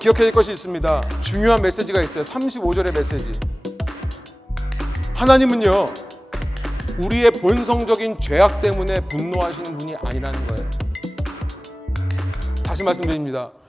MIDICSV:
0, 0, Header, 1, 5, 480
1, 0, Start_track
1, 0, Tempo, 461538
1, 1635, Time_signature, 4, 2, 24, 8
1, 13665, End_track
2, 0, Start_track
2, 0, Title_t, "Ambient pad"
2, 0, Program_c, 0, 92
2, 0, Note_on_c, 0, 69, 91
2, 0, Note_on_c, 0, 76, 73
2, 0, Note_on_c, 0, 83, 87
2, 3317, Note_on_c, 0, 64, 85
2, 3637, Note_on_c, 0, 78, 86
2, 3850, Note_on_c, 0, 71, 71
2, 4119, Note_off_c, 0, 76, 0
2, 4251, Note_off_c, 0, 69, 0
2, 4707, Note_off_c, 0, 83, 0
2, 7396, Note_on_c, 0, 69, 78
2, 8048, Note_on_c, 0, 76, 82
2, 8195, Note_on_c, 0, 83, 81
2, 8551, Note_off_c, 0, 64, 0
2, 8811, Note_off_c, 0, 78, 0
2, 8960, Note_off_c, 0, 71, 0
2, 11233, Note_on_c, 0, 62, 76
2, 11909, Note_off_c, 0, 83, 0
2, 13665, Note_off_c, 0, 62, 0
2, 13665, Note_off_c, 0, 69, 0
2, 13665, Note_off_c, 0, 76, 0
2, 13665, End_track
3, 0, Start_track
3, 0, Title_t, "Synth stab"
3, 0, Program_c, 1, 62
3, 108, Note_on_c, 1, 57, 84
3, 108, Note_on_c, 1, 60, 75
3, 108, Note_on_c, 1, 64, 77
3, 108, Note_on_c, 1, 67, 76
3, 109, Note_on_c, 1, 74, 91
3, 183, Note_off_c, 1, 57, 0
3, 183, Note_off_c, 1, 60, 0
3, 183, Note_off_c, 1, 64, 0
3, 183, Note_off_c, 1, 67, 0
3, 183, Note_off_c, 1, 74, 0
3, 1875, Note_on_c, 1, 64, 87
3, 1875, Note_on_c, 1, 67, 84
3, 1875, Note_on_c, 1, 71, 96
3, 1876, Note_on_c, 1, 57, 91
3, 1876, Note_on_c, 1, 60, 84
3, 2006, Note_off_c, 1, 71, 0
3, 2007, Note_off_c, 1, 57, 0
3, 2007, Note_off_c, 1, 60, 0
3, 2007, Note_off_c, 1, 64, 0
3, 2007, Note_off_c, 1, 67, 0
3, 2029, Note_on_c, 1, 57, 94
3, 2029, Note_on_c, 1, 60, 86
3, 2029, Note_on_c, 1, 64, 88
3, 2029, Note_on_c, 1, 67, 89
3, 2029, Note_on_c, 1, 71, 105
3, 2712, Note_off_c, 1, 57, 0
3, 2712, Note_off_c, 1, 60, 0
3, 2712, Note_off_c, 1, 64, 0
3, 2712, Note_off_c, 1, 67, 0
3, 2712, Note_off_c, 1, 71, 0
3, 2749, Note_on_c, 1, 57, 78
3, 2749, Note_on_c, 1, 60, 67
3, 2749, Note_on_c, 1, 64, 69
3, 2749, Note_on_c, 1, 67, 67
3, 2749, Note_on_c, 1, 72, 81
3, 2823, Note_off_c, 1, 57, 0
3, 2823, Note_off_c, 1, 60, 0
3, 2823, Note_off_c, 1, 64, 0
3, 2823, Note_off_c, 1, 67, 0
3, 2823, Note_off_c, 1, 72, 0
3, 3314, Note_on_c, 1, 66, 80
3, 3315, Note_on_c, 1, 55, 86
3, 3315, Note_on_c, 1, 62, 79
3, 3315, Note_on_c, 1, 64, 79
3, 3315, Note_on_c, 1, 71, 92
3, 3774, Note_off_c, 1, 55, 0
3, 3774, Note_off_c, 1, 62, 0
3, 3774, Note_off_c, 1, 64, 0
3, 3774, Note_off_c, 1, 66, 0
3, 3774, Note_off_c, 1, 71, 0
3, 3794, Note_on_c, 1, 55, 97
3, 3794, Note_on_c, 1, 62, 89
3, 3794, Note_on_c, 1, 64, 91
3, 3794, Note_on_c, 1, 66, 87
3, 3794, Note_on_c, 1, 71, 108
3, 3926, Note_off_c, 1, 55, 0
3, 3926, Note_off_c, 1, 62, 0
3, 3926, Note_off_c, 1, 64, 0
3, 3926, Note_off_c, 1, 66, 0
3, 3926, Note_off_c, 1, 71, 0
3, 3948, Note_on_c, 1, 64, 78
3, 3949, Note_on_c, 1, 55, 84
3, 3949, Note_on_c, 1, 62, 73
3, 3949, Note_on_c, 1, 66, 78
3, 3949, Note_on_c, 1, 76, 94
3, 4023, Note_off_c, 1, 55, 0
3, 4023, Note_off_c, 1, 62, 0
3, 4023, Note_off_c, 1, 64, 0
3, 4023, Note_off_c, 1, 66, 0
3, 4023, Note_off_c, 1, 76, 0
3, 5716, Note_on_c, 1, 55, 92
3, 5716, Note_on_c, 1, 62, 85
3, 5716, Note_on_c, 1, 64, 85
3, 5716, Note_on_c, 1, 66, 85
3, 5716, Note_on_c, 1, 71, 98
3, 5847, Note_off_c, 1, 55, 0
3, 5847, Note_off_c, 1, 62, 0
3, 5847, Note_off_c, 1, 64, 0
3, 5847, Note_off_c, 1, 66, 0
3, 5847, Note_off_c, 1, 71, 0
3, 5871, Note_on_c, 1, 55, 95
3, 5872, Note_on_c, 1, 62, 88
3, 5872, Note_on_c, 1, 64, 85
3, 5872, Note_on_c, 1, 66, 90
3, 5872, Note_on_c, 1, 71, 105
3, 6553, Note_off_c, 1, 55, 0
3, 6553, Note_off_c, 1, 62, 0
3, 6553, Note_off_c, 1, 66, 0
3, 6553, Note_off_c, 1, 71, 0
3, 6554, Note_off_c, 1, 64, 0
3, 6590, Note_on_c, 1, 55, 75
3, 6591, Note_on_c, 1, 62, 69
3, 6591, Note_on_c, 1, 64, 71
3, 6591, Note_on_c, 1, 66, 69
3, 6591, Note_on_c, 1, 74, 82
3, 6664, Note_off_c, 1, 55, 0
3, 6664, Note_off_c, 1, 62, 0
3, 6664, Note_off_c, 1, 64, 0
3, 6664, Note_off_c, 1, 66, 0
3, 6664, Note_off_c, 1, 74, 0
3, 7154, Note_on_c, 1, 57, 89
3, 7154, Note_on_c, 1, 64, 79
3, 7155, Note_on_c, 1, 60, 78
3, 7155, Note_on_c, 1, 67, 80
3, 7155, Note_on_c, 1, 71, 98
3, 7614, Note_off_c, 1, 57, 0
3, 7614, Note_off_c, 1, 60, 0
3, 7614, Note_off_c, 1, 64, 0
3, 7614, Note_off_c, 1, 67, 0
3, 7614, Note_off_c, 1, 71, 0
3, 7634, Note_on_c, 1, 57, 98
3, 7634, Note_on_c, 1, 60, 90
3, 7634, Note_on_c, 1, 64, 86
3, 7634, Note_on_c, 1, 67, 88
3, 7634, Note_on_c, 1, 71, 107
3, 7766, Note_off_c, 1, 57, 0
3, 7766, Note_off_c, 1, 60, 0
3, 7766, Note_off_c, 1, 64, 0
3, 7766, Note_off_c, 1, 67, 0
3, 7766, Note_off_c, 1, 71, 0
3, 7789, Note_on_c, 1, 57, 84
3, 7789, Note_on_c, 1, 60, 73
3, 7789, Note_on_c, 1, 64, 75
3, 7789, Note_on_c, 1, 67, 75
3, 7789, Note_on_c, 1, 74, 91
3, 7863, Note_off_c, 1, 57, 0
3, 7863, Note_off_c, 1, 60, 0
3, 7863, Note_off_c, 1, 64, 0
3, 7863, Note_off_c, 1, 67, 0
3, 7863, Note_off_c, 1, 74, 0
3, 9554, Note_on_c, 1, 64, 84
3, 9554, Note_on_c, 1, 67, 85
3, 9554, Note_on_c, 1, 71, 102
3, 9555, Note_on_c, 1, 57, 92
3, 9555, Note_on_c, 1, 60, 83
3, 9686, Note_off_c, 1, 57, 0
3, 9686, Note_off_c, 1, 60, 0
3, 9686, Note_off_c, 1, 64, 0
3, 9686, Note_off_c, 1, 67, 0
3, 9686, Note_off_c, 1, 71, 0
3, 9709, Note_on_c, 1, 57, 94
3, 9710, Note_on_c, 1, 60, 88
3, 9710, Note_on_c, 1, 64, 90
3, 9710, Note_on_c, 1, 67, 89
3, 9710, Note_on_c, 1, 71, 102
3, 10392, Note_off_c, 1, 57, 0
3, 10393, Note_off_c, 1, 60, 0
3, 10393, Note_off_c, 1, 64, 0
3, 10393, Note_off_c, 1, 67, 0
3, 10393, Note_off_c, 1, 71, 0
3, 10430, Note_on_c, 1, 57, 74
3, 10430, Note_on_c, 1, 60, 69
3, 10430, Note_on_c, 1, 64, 67
3, 10430, Note_on_c, 1, 67, 71
3, 10430, Note_on_c, 1, 72, 83
3, 10504, Note_off_c, 1, 57, 0
3, 10504, Note_off_c, 1, 60, 0
3, 10504, Note_off_c, 1, 64, 0
3, 10504, Note_off_c, 1, 67, 0
3, 10504, Note_off_c, 1, 72, 0
3, 10996, Note_on_c, 1, 54, 84
3, 10996, Note_on_c, 1, 60, 82
3, 10996, Note_on_c, 1, 62, 79
3, 10996, Note_on_c, 1, 64, 79
3, 10996, Note_on_c, 1, 71, 96
3, 11455, Note_off_c, 1, 54, 0
3, 11455, Note_off_c, 1, 60, 0
3, 11455, Note_off_c, 1, 62, 0
3, 11455, Note_off_c, 1, 64, 0
3, 11455, Note_off_c, 1, 71, 0
3, 11476, Note_on_c, 1, 60, 91
3, 11476, Note_on_c, 1, 62, 91
3, 11477, Note_on_c, 1, 54, 97
3, 11477, Note_on_c, 1, 64, 89
3, 11477, Note_on_c, 1, 71, 105
3, 11607, Note_off_c, 1, 54, 0
3, 11607, Note_off_c, 1, 60, 0
3, 11607, Note_off_c, 1, 62, 0
3, 11607, Note_off_c, 1, 64, 0
3, 11607, Note_off_c, 1, 71, 0
3, 11631, Note_on_c, 1, 54, 87
3, 11631, Note_on_c, 1, 60, 74
3, 11631, Note_on_c, 1, 62, 75
3, 11631, Note_on_c, 1, 64, 76
3, 11631, Note_on_c, 1, 74, 90
3, 11704, Note_off_c, 1, 54, 0
3, 11704, Note_off_c, 1, 60, 0
3, 11704, Note_off_c, 1, 62, 0
3, 11704, Note_off_c, 1, 64, 0
3, 11704, Note_off_c, 1, 74, 0
3, 13396, Note_on_c, 1, 54, 93
3, 13396, Note_on_c, 1, 62, 84
3, 13397, Note_on_c, 1, 60, 85
3, 13397, Note_on_c, 1, 64, 85
3, 13397, Note_on_c, 1, 71, 103
3, 13527, Note_off_c, 1, 54, 0
3, 13527, Note_off_c, 1, 60, 0
3, 13527, Note_off_c, 1, 62, 0
3, 13527, Note_off_c, 1, 64, 0
3, 13527, Note_off_c, 1, 71, 0
3, 13551, Note_on_c, 1, 62, 86
3, 13552, Note_on_c, 1, 54, 96
3, 13552, Note_on_c, 1, 60, 87
3, 13552, Note_on_c, 1, 64, 83
3, 13552, Note_on_c, 1, 71, 107
3, 13665, Note_off_c, 1, 54, 0
3, 13665, Note_off_c, 1, 60, 0
3, 13665, Note_off_c, 1, 62, 0
3, 13665, Note_off_c, 1, 64, 0
3, 13665, Note_off_c, 1, 71, 0
3, 13665, End_track
4, 0, Start_track
4, 0, Title_t, "Sub bass"
4, 0, Program_c, 2, 38
4, 830, Note_on_c, 2, 31, 88
4, 904, Note_off_c, 2, 31, 0
4, 914, Note_on_c, 2, 36, 93
4, 1277, Note_off_c, 2, 36, 0
4, 1308, Note_on_c, 2, 45, 85
4, 1383, Note_off_c, 2, 45, 0
4, 1395, Note_on_c, 2, 31, 86
4, 1613, Note_off_c, 2, 31, 0
4, 1635, Note_on_c, 2, 33, 96
4, 1769, Note_off_c, 2, 33, 0
4, 2749, Note_on_c, 2, 31, 87
4, 2824, Note_off_c, 2, 31, 0
4, 2835, Note_on_c, 2, 36, 96
4, 3198, Note_off_c, 2, 36, 0
4, 3230, Note_on_c, 2, 45, 83
4, 3304, Note_off_c, 2, 45, 0
4, 3314, Note_on_c, 2, 28, 89
4, 3532, Note_off_c, 2, 28, 0
4, 3555, Note_on_c, 2, 28, 97
4, 3690, Note_off_c, 2, 28, 0
4, 4668, Note_on_c, 2, 26, 88
4, 4743, Note_off_c, 2, 26, 0
4, 4754, Note_on_c, 2, 31, 94
4, 5117, Note_off_c, 2, 31, 0
4, 5149, Note_on_c, 2, 40, 86
4, 5224, Note_off_c, 2, 40, 0
4, 5234, Note_on_c, 2, 26, 91
4, 5453, Note_off_c, 2, 26, 0
4, 5475, Note_on_c, 2, 28, 99
4, 5610, Note_off_c, 2, 28, 0
4, 6590, Note_on_c, 2, 26, 90
4, 6664, Note_off_c, 2, 26, 0
4, 6675, Note_on_c, 2, 31, 98
4, 7038, Note_off_c, 2, 31, 0
4, 7070, Note_on_c, 2, 40, 83
4, 7144, Note_off_c, 2, 40, 0
4, 7154, Note_on_c, 2, 26, 92
4, 7372, Note_off_c, 2, 26, 0
4, 7395, Note_on_c, 2, 33, 99
4, 7530, Note_off_c, 2, 33, 0
4, 8509, Note_on_c, 2, 31, 86
4, 8584, Note_off_c, 2, 31, 0
4, 8594, Note_on_c, 2, 36, 96
4, 8957, Note_off_c, 2, 36, 0
4, 8990, Note_on_c, 2, 45, 87
4, 9064, Note_off_c, 2, 45, 0
4, 9075, Note_on_c, 2, 31, 90
4, 9293, Note_off_c, 2, 31, 0
4, 9314, Note_on_c, 2, 33, 98
4, 9449, Note_off_c, 2, 33, 0
4, 10429, Note_on_c, 2, 31, 92
4, 10504, Note_off_c, 2, 31, 0
4, 10515, Note_on_c, 2, 36, 99
4, 10878, Note_off_c, 2, 36, 0
4, 10910, Note_on_c, 2, 45, 82
4, 10984, Note_off_c, 2, 45, 0
4, 10995, Note_on_c, 2, 31, 90
4, 11213, Note_off_c, 2, 31, 0
4, 11235, Note_on_c, 2, 38, 100
4, 11370, Note_off_c, 2, 38, 0
4, 12350, Note_on_c, 2, 36, 86
4, 12424, Note_off_c, 2, 36, 0
4, 12436, Note_on_c, 2, 42, 97
4, 12798, Note_off_c, 2, 42, 0
4, 12830, Note_on_c, 2, 26, 89
4, 12905, Note_off_c, 2, 26, 0
4, 12917, Note_on_c, 2, 36, 89
4, 13134, Note_off_c, 2, 36, 0
4, 13155, Note_on_c, 2, 38, 96
4, 13290, Note_off_c, 2, 38, 0
4, 13665, End_track
5, 0, Start_track
5, 0, Title_t, "Drums"
5, 109, Note_on_c, 9, 42, 63
5, 110, Note_on_c, 9, 36, 108
5, 194, Note_on_c, 9, 38, 115
5, 213, Note_off_c, 9, 42, 0
5, 214, Note_off_c, 9, 36, 0
5, 298, Note_off_c, 9, 38, 0
5, 350, Note_on_c, 9, 36, 56
5, 434, Note_on_c, 9, 46, 108
5, 454, Note_off_c, 9, 36, 0
5, 538, Note_off_c, 9, 46, 0
5, 589, Note_on_c, 9, 42, 63
5, 693, Note_off_c, 9, 42, 0
5, 914, Note_on_c, 9, 26, 55
5, 914, Note_on_c, 9, 46, 107
5, 1018, Note_off_c, 9, 26, 0
5, 1018, Note_off_c, 9, 46, 0
5, 1068, Note_on_c, 9, 26, 68
5, 1068, Note_on_c, 9, 42, 62
5, 1154, Note_on_c, 9, 38, 114
5, 1172, Note_off_c, 9, 26, 0
5, 1172, Note_off_c, 9, 42, 0
5, 1258, Note_off_c, 9, 38, 0
5, 1309, Note_on_c, 9, 26, 69
5, 1309, Note_on_c, 9, 42, 50
5, 1393, Note_on_c, 9, 46, 109
5, 1413, Note_off_c, 9, 26, 0
5, 1413, Note_off_c, 9, 42, 0
5, 1497, Note_off_c, 9, 46, 0
5, 1548, Note_on_c, 9, 42, 62
5, 1635, Note_on_c, 9, 36, 112
5, 1652, Note_off_c, 9, 42, 0
5, 1739, Note_off_c, 9, 36, 0
5, 1874, Note_on_c, 9, 46, 105
5, 1978, Note_off_c, 9, 46, 0
5, 2028, Note_on_c, 9, 42, 60
5, 2029, Note_on_c, 9, 36, 105
5, 2113, Note_on_c, 9, 38, 121
5, 2132, Note_off_c, 9, 42, 0
5, 2133, Note_off_c, 9, 36, 0
5, 2217, Note_off_c, 9, 38, 0
5, 2354, Note_on_c, 9, 46, 106
5, 2458, Note_off_c, 9, 46, 0
5, 2509, Note_on_c, 9, 42, 62
5, 2613, Note_off_c, 9, 42, 0
5, 2835, Note_on_c, 9, 26, 58
5, 2835, Note_on_c, 9, 36, 107
5, 2835, Note_on_c, 9, 46, 104
5, 2939, Note_off_c, 9, 26, 0
5, 2939, Note_off_c, 9, 36, 0
5, 2939, Note_off_c, 9, 46, 0
5, 2989, Note_on_c, 9, 26, 64
5, 2989, Note_on_c, 9, 42, 60
5, 3074, Note_on_c, 9, 38, 117
5, 3093, Note_off_c, 9, 26, 0
5, 3093, Note_off_c, 9, 42, 0
5, 3178, Note_off_c, 9, 38, 0
5, 3230, Note_on_c, 9, 26, 68
5, 3230, Note_on_c, 9, 36, 61
5, 3230, Note_on_c, 9, 42, 51
5, 3315, Note_on_c, 9, 46, 102
5, 3334, Note_off_c, 9, 26, 0
5, 3334, Note_off_c, 9, 36, 0
5, 3334, Note_off_c, 9, 42, 0
5, 3419, Note_off_c, 9, 46, 0
5, 3470, Note_on_c, 9, 42, 65
5, 3555, Note_on_c, 9, 36, 118
5, 3574, Note_off_c, 9, 42, 0
5, 3659, Note_off_c, 9, 36, 0
5, 3795, Note_on_c, 9, 46, 104
5, 3899, Note_off_c, 9, 46, 0
5, 3950, Note_on_c, 9, 36, 104
5, 3951, Note_on_c, 9, 42, 61
5, 4035, Note_on_c, 9, 38, 120
5, 4054, Note_off_c, 9, 36, 0
5, 4055, Note_off_c, 9, 42, 0
5, 4139, Note_off_c, 9, 38, 0
5, 4190, Note_on_c, 9, 36, 62
5, 4275, Note_on_c, 9, 46, 102
5, 4294, Note_off_c, 9, 36, 0
5, 4379, Note_off_c, 9, 46, 0
5, 4430, Note_on_c, 9, 42, 61
5, 4534, Note_off_c, 9, 42, 0
5, 4756, Note_on_c, 9, 26, 55
5, 4756, Note_on_c, 9, 46, 104
5, 4860, Note_off_c, 9, 26, 0
5, 4860, Note_off_c, 9, 46, 0
5, 4911, Note_on_c, 9, 26, 66
5, 4911, Note_on_c, 9, 42, 60
5, 4995, Note_on_c, 9, 38, 125
5, 5015, Note_off_c, 9, 26, 0
5, 5015, Note_off_c, 9, 42, 0
5, 5099, Note_off_c, 9, 38, 0
5, 5150, Note_on_c, 9, 26, 65
5, 5150, Note_on_c, 9, 42, 49
5, 5235, Note_on_c, 9, 46, 97
5, 5254, Note_off_c, 9, 26, 0
5, 5254, Note_off_c, 9, 42, 0
5, 5339, Note_off_c, 9, 46, 0
5, 5391, Note_on_c, 9, 42, 62
5, 5476, Note_on_c, 9, 36, 118
5, 5495, Note_off_c, 9, 42, 0
5, 5580, Note_off_c, 9, 36, 0
5, 5716, Note_on_c, 9, 46, 104
5, 5820, Note_off_c, 9, 46, 0
5, 5870, Note_on_c, 9, 36, 104
5, 5870, Note_on_c, 9, 42, 64
5, 5955, Note_on_c, 9, 38, 116
5, 5974, Note_off_c, 9, 36, 0
5, 5974, Note_off_c, 9, 42, 0
5, 6059, Note_off_c, 9, 38, 0
5, 6110, Note_on_c, 9, 42, 36
5, 6196, Note_on_c, 9, 46, 100
5, 6214, Note_off_c, 9, 42, 0
5, 6300, Note_off_c, 9, 46, 0
5, 6350, Note_on_c, 9, 42, 61
5, 6454, Note_off_c, 9, 42, 0
5, 6590, Note_on_c, 9, 38, 64
5, 6675, Note_on_c, 9, 26, 54
5, 6675, Note_on_c, 9, 36, 107
5, 6675, Note_on_c, 9, 46, 96
5, 6694, Note_off_c, 9, 38, 0
5, 6779, Note_off_c, 9, 26, 0
5, 6779, Note_off_c, 9, 36, 0
5, 6779, Note_off_c, 9, 46, 0
5, 6830, Note_on_c, 9, 26, 63
5, 6830, Note_on_c, 9, 42, 62
5, 6915, Note_on_c, 9, 38, 116
5, 6934, Note_off_c, 9, 26, 0
5, 6934, Note_off_c, 9, 42, 0
5, 7019, Note_off_c, 9, 38, 0
5, 7070, Note_on_c, 9, 36, 59
5, 7071, Note_on_c, 9, 26, 65
5, 7071, Note_on_c, 9, 42, 52
5, 7156, Note_on_c, 9, 46, 93
5, 7174, Note_off_c, 9, 36, 0
5, 7175, Note_off_c, 9, 26, 0
5, 7175, Note_off_c, 9, 42, 0
5, 7260, Note_off_c, 9, 46, 0
5, 7311, Note_on_c, 9, 42, 64
5, 7395, Note_on_c, 9, 36, 113
5, 7415, Note_off_c, 9, 42, 0
5, 7499, Note_off_c, 9, 36, 0
5, 7551, Note_on_c, 9, 75, 81
5, 7635, Note_on_c, 9, 46, 100
5, 7655, Note_off_c, 9, 75, 0
5, 7739, Note_off_c, 9, 46, 0
5, 7789, Note_on_c, 9, 36, 104
5, 7789, Note_on_c, 9, 42, 62
5, 7876, Note_on_c, 9, 38, 117
5, 7893, Note_off_c, 9, 36, 0
5, 7893, Note_off_c, 9, 42, 0
5, 7980, Note_off_c, 9, 38, 0
5, 8029, Note_on_c, 9, 36, 59
5, 8115, Note_on_c, 9, 46, 102
5, 8133, Note_off_c, 9, 36, 0
5, 8219, Note_off_c, 9, 46, 0
5, 8269, Note_on_c, 9, 42, 65
5, 8373, Note_off_c, 9, 42, 0
5, 8596, Note_on_c, 9, 26, 52
5, 8596, Note_on_c, 9, 46, 98
5, 8700, Note_off_c, 9, 26, 0
5, 8700, Note_off_c, 9, 46, 0
5, 8750, Note_on_c, 9, 26, 61
5, 8750, Note_on_c, 9, 42, 62
5, 8835, Note_on_c, 9, 38, 116
5, 8854, Note_off_c, 9, 26, 0
5, 8854, Note_off_c, 9, 42, 0
5, 8939, Note_off_c, 9, 38, 0
5, 8988, Note_on_c, 9, 26, 64
5, 8988, Note_on_c, 9, 42, 49
5, 9075, Note_on_c, 9, 46, 96
5, 9092, Note_off_c, 9, 26, 0
5, 9092, Note_off_c, 9, 42, 0
5, 9179, Note_off_c, 9, 46, 0
5, 9230, Note_on_c, 9, 42, 64
5, 9314, Note_on_c, 9, 36, 108
5, 9334, Note_off_c, 9, 42, 0
5, 9418, Note_off_c, 9, 36, 0
5, 9468, Note_on_c, 9, 75, 79
5, 9553, Note_on_c, 9, 46, 105
5, 9572, Note_off_c, 9, 75, 0
5, 9657, Note_off_c, 9, 46, 0
5, 9709, Note_on_c, 9, 36, 96
5, 9709, Note_on_c, 9, 42, 68
5, 9709, Note_on_c, 9, 75, 60
5, 9794, Note_on_c, 9, 38, 110
5, 9813, Note_off_c, 9, 36, 0
5, 9813, Note_off_c, 9, 42, 0
5, 9813, Note_off_c, 9, 75, 0
5, 9898, Note_off_c, 9, 38, 0
5, 10035, Note_on_c, 9, 46, 102
5, 10139, Note_off_c, 9, 46, 0
5, 10190, Note_on_c, 9, 42, 65
5, 10294, Note_off_c, 9, 42, 0
5, 10515, Note_on_c, 9, 26, 52
5, 10515, Note_on_c, 9, 36, 97
5, 10515, Note_on_c, 9, 46, 97
5, 10619, Note_off_c, 9, 26, 0
5, 10619, Note_off_c, 9, 36, 0
5, 10619, Note_off_c, 9, 46, 0
5, 10669, Note_on_c, 9, 26, 61
5, 10669, Note_on_c, 9, 42, 66
5, 10754, Note_on_c, 9, 38, 108
5, 10773, Note_off_c, 9, 26, 0
5, 10773, Note_off_c, 9, 42, 0
5, 10858, Note_off_c, 9, 38, 0
5, 10909, Note_on_c, 9, 26, 61
5, 10909, Note_on_c, 9, 42, 51
5, 10910, Note_on_c, 9, 36, 58
5, 10995, Note_on_c, 9, 46, 100
5, 11013, Note_off_c, 9, 26, 0
5, 11013, Note_off_c, 9, 42, 0
5, 11014, Note_off_c, 9, 36, 0
5, 11099, Note_off_c, 9, 46, 0
5, 11150, Note_on_c, 9, 42, 68
5, 11235, Note_on_c, 9, 36, 112
5, 11254, Note_off_c, 9, 42, 0
5, 11339, Note_off_c, 9, 36, 0
5, 11390, Note_on_c, 9, 75, 76
5, 11474, Note_on_c, 9, 46, 108
5, 11494, Note_off_c, 9, 75, 0
5, 11578, Note_off_c, 9, 46, 0
5, 11630, Note_on_c, 9, 36, 98
5, 11630, Note_on_c, 9, 42, 66
5, 11715, Note_on_c, 9, 38, 106
5, 11734, Note_off_c, 9, 36, 0
5, 11734, Note_off_c, 9, 42, 0
5, 11819, Note_off_c, 9, 38, 0
5, 11870, Note_on_c, 9, 36, 58
5, 11956, Note_on_c, 9, 46, 113
5, 11974, Note_off_c, 9, 36, 0
5, 12060, Note_off_c, 9, 46, 0
5, 12111, Note_on_c, 9, 42, 68
5, 12215, Note_off_c, 9, 42, 0
5, 12436, Note_on_c, 9, 26, 53
5, 12436, Note_on_c, 9, 46, 105
5, 12540, Note_off_c, 9, 26, 0
5, 12540, Note_off_c, 9, 46, 0
5, 12591, Note_on_c, 9, 26, 64
5, 12591, Note_on_c, 9, 42, 64
5, 12676, Note_on_c, 9, 38, 114
5, 12695, Note_off_c, 9, 26, 0
5, 12695, Note_off_c, 9, 42, 0
5, 12780, Note_off_c, 9, 38, 0
5, 12831, Note_on_c, 9, 26, 63
5, 12831, Note_on_c, 9, 42, 57
5, 12916, Note_on_c, 9, 46, 106
5, 12935, Note_off_c, 9, 26, 0
5, 12935, Note_off_c, 9, 42, 0
5, 13020, Note_off_c, 9, 46, 0
5, 13070, Note_on_c, 9, 42, 69
5, 13155, Note_on_c, 9, 36, 111
5, 13174, Note_off_c, 9, 42, 0
5, 13259, Note_off_c, 9, 36, 0
5, 13311, Note_on_c, 9, 75, 74
5, 13396, Note_on_c, 9, 46, 109
5, 13415, Note_off_c, 9, 75, 0
5, 13500, Note_off_c, 9, 46, 0
5, 13550, Note_on_c, 9, 36, 103
5, 13552, Note_on_c, 9, 42, 66
5, 13552, Note_on_c, 9, 75, 58
5, 13654, Note_off_c, 9, 36, 0
5, 13656, Note_off_c, 9, 42, 0
5, 13656, Note_off_c, 9, 75, 0
5, 13665, End_track
0, 0, End_of_file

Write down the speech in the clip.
기억해야 될 것이 있습니다. 중요한 메시지가 있어요. 35절의 메시지. 하나님은요. 우리의 본성적인 죄악 때문에 분노하시는 분이 아니라는 거예요. 다시 말씀드립니다.